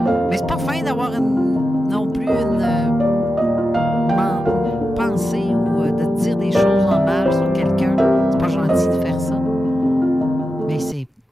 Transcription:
<<
  \new Staff \with { instrumentName = "Felt piano" } { \time 3/4 \key f \mixolydian \tempo 4 = 82 << { f''2 r4 | ees''8 f''8 d''8 ees''8 f''8 g''8 | f''2 r4 | d''8 e''8 c''4 e''4 |
ees''2 r4 | } \\ { <a' c''>2 r4 | <g' bes'>4. r4. | bes'2 r4 | <g' bes'>4 <e' g'>4 <g' bes'>4 |
<a' c''>2 r4 | } >> }
  \new Staff \with { instrumentName = "Felt piano" } { \clef bass \time 3/4 \key f \mixolydian f,16 c16 ees16 c'16 a16 c'16 c16 f'16 ees16 c'16 a16 c'16 | ees,16 bes,16 ees16 bes16 g16 bes16 bes,16 f'16 ees16 bes16 g16 bes16 | d,16 bes,16 d16 g16 f16 g16 bes,16 g'16 d16 g16 f16 g16 | c,16 g,16 c16 g16 e16 g16 g,16 c'16 c16 g16 e16 g16 |
f,16 c16 ees16 c'16 a16 c'16 c16 f'16 ees16 c'16 a16 c'16 | }
>>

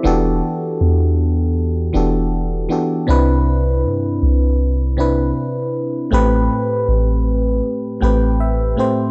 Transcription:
<<
  \new Staff \with { instrumentName = "FM electric piano" } { \time 4/4 \key e \minor \tempo 4 = 79 << { e''16 r2. r8. | r1 | r2 r8 g''8 e''4 | } \\ { <e b d' fis' g' a'>2 r8 <e b d' fis' g' a'>4 <e b d' fis' g' a'>8 | <c c' d' e' b'>2 r8 <c c' d' e' b'>4. | <a, a c' g' b'>2 r8 <a, a c' g' b'>4 <a, a c' g' c''>8 | } >> }
  \new Staff \with { instrumentName = "808-style bass" } { \clef bass \time 4/4 \key e \minor e,,8 r8 e,4. e,,4 r8 | c,4 g,8 c,4. r4 | a,,8 r8 a,,4 r8 a,,4 r8 | }
>>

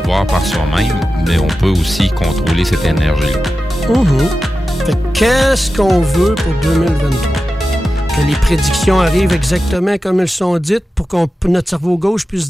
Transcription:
<<
  \new Staff \with { instrumentName = "Digital synth lead" } { \time 4/4 \key f \minor \tempo 4 = 123 ees''8 aes''4 g''2 r8 | c''4 bes'4 c''8 c''4. | ees''8 ees''4 r2 r8 | c''4 bes'4 des''8 des''4 fes''8~ |
fes''8 bes''4 aes''2 r8 | }
  \new Staff \with { instrumentName = "Synth pluck" } { \time 4/4 \key f \minor ees'16 ees'16 des''16 ees'16 c''16 ees'16 ees'16 aes'16 ees'16 ees'16 bes'4~ bes'16 r16 | ees''16 f'16 f'16 r16 f'16 f'16 c''16 f'16 f'16 c''16 f'16 ees''16 f'16 ees''16 f'16 ees''16 | f'16 f'16 f''16 f'16 ees''16 f'16 f'16 c''16 f'16 f'16 c''4~ c''16 r16 | fes''16 aes'16 aes'16 r16 aes'16 aes'16 des''16 aes'16 aes'16 des''16 aes'16 fes''16 aes'16 fes''16 aes'16 fes''16 |
aes'16 aes'16 g''16 aes'16 fes''16 aes'16 aes'16 des''16 aes'16 aes'16 ees''4~ ees''16 r16 | }
  \new Staff \with { instrumentName = "Analog synth pad" } { \clef bass \time 4/4 \key f \minor << { <g aes f'>1 | <f ees'>1~ | <f ees'>1 | <aes bes fes'>1~ |
<aes bes fes'>1 | } \\ { c1~ | c1~ | c1 | des1~ |
des1 | } >> }
  \new Staff \with { instrumentName = "Analog synth bass" } { \clef bass \time 4/4 \key f \minor r8 aes,,16 r8. aes,,16 r8. ees,16 aes,,16 r8 aes,,16 r16 | r8 f,,16 r8. f,,16 r8. ees,,16 f,,16 r8 f,,16 r16 | r8 f,,16 r8. f,,16 r8. c,16 f,,16 r8 f,,16 r16 | r8 des,16 r8. des,16 r8. bes,,16 des,16 r8 des,16 r16 |
r8 des,16 r8. des,16 r8. aes,,16 des,16 r8 des,16 r16 | }
  \new DrumStaff \with { instrumentName = "Drums" } \drummode { \time 4/4 <hh bd>16 hc16 hho16 hh16 <hc hh bd ss>8 hho16 hh16 <hh bd>8 hho16 <hh ss>16 <hc hh bd>16 ss16 hho16 hh16 | <hh bd>8 hho16 hh16 <hc hh bd ss>8 hho16 hh16 <hh bd>8 hho16 <hh ss>16 <hc hh bd>16 ss16 hho16 hh16 | <hh bd>16 hc16 hho16 hh16 <hc hh bd ss>8 hho16 hh16 <hh bd>8 hho16 <hh ss>16 <hc hh bd>16 ss16 hho16 hh16 | <hh bd>8 hho16 hh16 <hc hh bd ss>8 hho16 hh16 <hh bd>8 hho16 <hh ss>16 <hc hh bd>16 ss16 hho16 hh16 |
<hh bd>16 hc16 hho16 hh16 <hc hh bd ss>8 hho16 hh16 <hh bd>8 hho16 <hh ss>16 <hc hh bd>16 ss16 hho16 hh16 | }
>>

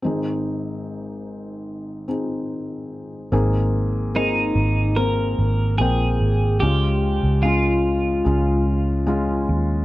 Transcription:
<<
  \new Staff \with { instrumentName = "Clean electric guitar" } { \time 4/4 \key aes \major \tempo 4 = 73 r1 | r4 ees'4 bes'4 aes'4 | g'4 f'2~ f'8 r8 | }
  \new Staff \with { instrumentName = "Felt piano" } { \time 4/4 \key aes \major <c' ees' aes'>2~ <c' ees' aes'>8 <c' ees' aes'>4. | <bes c' aes'>4 <bes c' aes'>4 <bes c' bes'>4 <bes c' g''>4 | <aes des' f'>4 <aes des' f'>4 <aes des' f'>4 <aes des' f'>4 | }
  \new Staff \with { instrumentName = "Felt piano" } { \clef bass \time 4/4 \key aes \major <aes,, aes,>1 | aes,4. r2 r8 | des4. r2 r8 | }
  \new Staff \with { instrumentName = "Fingered electric bass" } { \clef bass \time 4/4 \key aes \major r1 | aes,,4. aes,,4 aes,,8 bes,,8 aes,,8 | des,8. des,4~ des,16 des,4. ees,8 | }
>>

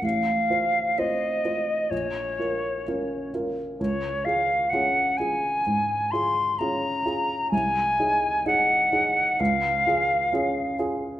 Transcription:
<<
  \new Staff \with { instrumentName = "Flute" } { \time 4/4 \key des \major \tempo 4 = 64 f''4 ees''4 des''4. r8 | des''8 f''8 ges''8 aes''4 c'''8 bes''4 | aes''4 ges''4 f''4. r8 | }
  \new Staff \with { instrumentName = "Grand piano" } { \time 4/4 \key des \major a,,8 <f' c''>8 <c' f' c''>8 <f' c''>8 bes,,8 <f' bes'>8 <des' f' bes'>8 <f' bes'>8 | des,8 <f' aes'>8 <des' f' aes'>8 <f' aes'>8 aes,8 <f' aes'>8 <des' f' aes'>8 <f' aes'>8 | c,8 <ees' aes'>8 <ees' aes'>8 <ees' aes'>8 des,8 <f' aes'>8 <des' f' aes'>8 <f' aes'>8 | }
>>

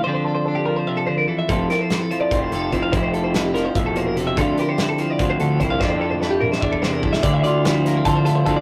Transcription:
<<
  \new Staff \with { instrumentName = "Clean electric guitar" } { \time 7/8 \key f \major \tempo 4 = 146 c''16 c''16 a'16 c''16 a'16 g'16 bes'16 c''16 e''16 a'16 c''16 bes'16 a'16 e''16 | a'8 bes'16 c''8 a'16 c''16 d''8 c''16 a'8 c''16 f''16 | c''16 c''16 a'16 c''16 a'16 g'16 bes'16 c''16 e''16 a'16 c''16 bes'16 a'16 e''16 | a'8 bes'16 c''8 a'16 c''16 d''8 c''16 a'8 c''16 f''16 |
c''16 c''16 a'16 c''16 a'16 g'16 bes'16 c''16 e''16 a'16 c''16 bes'16 a'16 e''16 | d''16 e''16 d''8 c''8 bes'8 a'16 c''16 a'16 c''16 a'16 d''16 | }
  \new Staff \with { instrumentName = "Clean electric guitar" } { \time 7/8 \key f \major << { <f c' d' a'>8 a'8 d'2~ d'8 | <f c' e' a'>8 a'8 e'4 c'4 e'8 | e'8 a'8 e'2~ e'8 | <f c' e' f'>8 g'8 e'4 c'4 e'8 |
<f d' e' a'>8 a'8 e'4 d'4 e'8 | e'8 f'8 e'8 bes16 c'16 f'8 e'8 c'8 | } \\ { d4. f8 c8 d8 e8 | f,4. f4 c4 | f,4. f8 a,8 bes,8 c8 | d4. f4 a,4 |
r2 r8 c4 | d4 f4. a,4 | } >> }
  \new Staff \with { instrumentName = "Picked electric bass" } { \clef bass \time 7/8 \key f \major r2. r8 | f,,8 r4. f,,8 f,,8 f,,8 | f,,2 e,,4. | d,8 r4. d,8 d,8 c,8 |
f,2 e,4. | d,8 d,4. d4 d,8 | }
  \new DrumStaff \with { instrumentName = "Drums" } \drummode { \time 7/8 r4 r4 r4. | <hh bd>8 <hh sn>8 <hh sn>8 hh8 <hh bd>8 hh8 <hh bd>8 | <hh bd>8 hh8 <hh sn>8 <hh sn>8 <hh bd>8 hh8 hh8 | <hh bd>8 hh8 <hh sn>8 hh8 <hh bd>8 hh8 <hh bd>8 |
<bd sn>16 tommh8 tommh16 sn8 toml16 sn16 bd16 bd16 sn8 bd16 sn16 | <hh bd>8 hh8 <hh sn>8 <hh sn>8 <hh bd>8 hh8 <hh bd>8 | }
>>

